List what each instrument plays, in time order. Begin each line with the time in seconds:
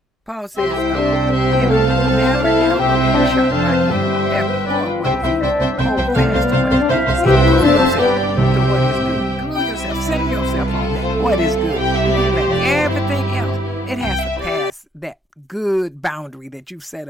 0.56 double bass section C2, cello section C3, french horn section G4, viola section G4, clarinet C5, oboe E5, violin section E5 C6, flute G5
0.75 french horn section E4, viola section C5, flute E5, violin section G5
0.94 french horn section D4, viola section G4, flute D5, violin section E5 C6
1.13 viola section C5, violin section G5
1.31 french horn section C4, viola section G4, flute C5, violin section E5 C6
1.51 viola section C5, violin section G5
1.60 french horn section B3, flute B4
1.69 french horn section A3, flute A4, viola section A4, oboe F5, violin section F5 A5
1.88 viola section C5, violin section F5 A5
1.98 french horn section B3, flute B4
2.06 french horn section C4, viola section A4, flute C5, violin section F5 A5
2.24 viola section C5, violin section F5 A5
2.34 french horn section D4, flute D5
2.43 french horn section E4, viola section A4, flute E5, violin section F5 A5
2.61 viola section C5, violin section F5 A5
2.71 french horn section F4, flute F5
2.79 double bass section C2, cello section C3, french horn section G4, viola section C5, clarinet C5, violin section E5 G5, oboe E5, flute G5
2.96 french horn section E4, flute E5
3.14 french horn section D4, flute D5
3.33 french horn section C4, flute C5
3.51 double bass section F1, cello section F2, french horn section D4, clarinet A4, viola section C5, flute D5, violin section F5 A5, oboe F5
3.70 french horn section C4, clarinet B4, flute C5
3.89 double bass section G1, timpani G2, cello section G2, french horn section G3, flute G4, clarinet C5, viola section C5, violin section E5 G5, oboe E5
4.29 clarinet E5
4.48 french horn section B3, flute B4, clarinet C5
4.66 french horn section D4, viola section B4, clarinet B4, oboe D5, flute D5, violin section D5 G5
4.85 french horn section F4, flute F5
5.03 double bass section C2, cello section C3, french horn section G4, viola section C5, clarinet C5, oboe E5, violin section E5 G5, flute G5
5.23 double bass section C2, cello section C3, french horn section E4, viola section C5, flute E5, violin section E5 G5
5.41 double bass section C2, cello section C3, french horn section D4, viola section C5, flute D5, violin section E5 G5
5.60 double bass section C2, cello section C3, viola section C5, violin section E5 G5
5.78 double bass section C2, cello section C3, french horn section C4, flute C5, viola section C5, violin section E5 G5, oboe G5
5.97 double bass section C2, cello section C3, viola section C5, violin section E5 G5
6.07 french horn section B3, flute B4
6.15 double bass section C2, cello section C3, timpani C3, french horn section A3, flute A4, viola section C5, clarinet D5, violin section F5, oboe F5
6.33 double bass section C2, cello section C3, viola section C5, violin section F5
6.42 french horn section B3, flute B4
6.51 double bass section C2, cello section C3, french horn section C4, flute C5, viola section C5, violin section F5
6.71 double bass section C2, cello section C3, viola section C5, violin section F5
6.79 french horn section D4, flute D5
6.88 double bass section C2, cello section C3, french horn section E4, viola section C5, clarinet C5, flute E5, violin section F5, oboe F5
7.07 double bass section C2, cello section C3, viola section C5, violin section F5
7.16 french horn section F4, flute F5
7.24 double bass section C2, cello section C3, timpani C3, french horn section G4, clarinet B4, viola section C5, oboe E5, violin section E5 G5, flute G5
7.42 french horn section E4, flute E5
7.61 double bass section F1, cello section F2, french horn section D4, clarinet A4, viola section C5, flute D5, violin section F5 A5
7.79 french horn section C4, flute C5
7.98 double bass section G1, cello section G2, french horn section B3, clarinet G4, viola section G4, flute B4, oboe D5, violin section D5 G5
8.17 french horn section D4, flute D5
8.37 double bass section C2, timpani C3, cello section C3, french horn section C4, viola section G4, clarinet G4, flute C5, oboe E5, violin section E5 G5
8.78 cello section C3
8.98 cello section A2
9.17 cello section G2
9.55 double bass section C2, cello section C3, viola section E4, violin section E4 G5
9.74 violin section C4 G4 E5
9.93 violin section E4 D5
10.12 violin section C4 G4 B4
10.30 violin section E4 C5
10.48 violin section C4 G4
10.58 violin section B4
10.67 violin section A3 F4 A4, viola section F4
10.85 violin section C4 A4
10.95 violin section B4
11.03 violin section A3 F4 C5, viola section A4
11.20 violin section C4 A4
11.32 violin section D5
11.39 violin section A3 F4 E5
11.58 violin section C4 A4
11.69 violin section F5
11.76 double bass section C2, cello section C3, violin section C4 E4 G5, viola section G4
11.95 violin section E5
12.14 violin section D5
12.32 violin section C5
12.49 double bass section F1, cello section F2, violin section A3 F4 D5
12.69 violin section B3 C5
12.87 double bass section G1, cello section G2, violin section C4 E4 G4, viola section E4
13.24 violin section E4
13.43 violin section C4
13.63 violin section B3
14.01 double bass section C2, cello section C3, violin section G5
14.21 violin section E5
14.39 violin section C4 E4 D5, viola section G4